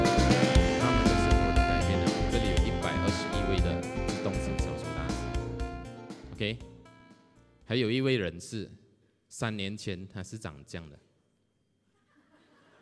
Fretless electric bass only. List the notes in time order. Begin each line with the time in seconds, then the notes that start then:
0.17 C2
0.30 C3
0.55 F1
0.93 G1
1.05 F1
1.31 F1
1.69 F1
1.82 F2
2.19 F1
2.32 G1
2.44 F#1
2.57 F1
2.95 F2
3.33 F1
3.58 F2
3.96 F1
4.34 B1
4.59 A#1
4.97 C2
5.10 A#1
5.35 A#1
5.72 A#1
5.85 A#2
6.23 C2
6.36 C2
6.48 B1
6.61 A#1
6.99 A#2
7.36 A#1
7.61 A#2
8.00 A#1
8.37 B1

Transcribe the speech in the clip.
他们的生活都改变了。这里有一百二十一位的自动型销售大师，OK，还有一位人士三年前他是长这样的，